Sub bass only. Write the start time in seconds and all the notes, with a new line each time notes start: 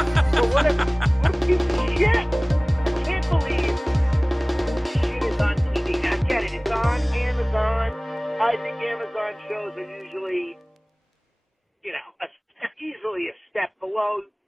Already playing: A#1
0.25 A#1
0.51 A#1
1.06 C2
1.70 A#1
1.96 A#1
3.14 A#1
3.40 C2
3.86 C2
4.59 A#1
4.95 A#1
6.04 A#1
6.40 G1
6.66 G1
6.84 C2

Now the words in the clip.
but what a what a piece of shit! I can't believe this shit is on TV. Now I get it. It's on Amazon. I think Amazon shows are usually, you know, a, easily a step below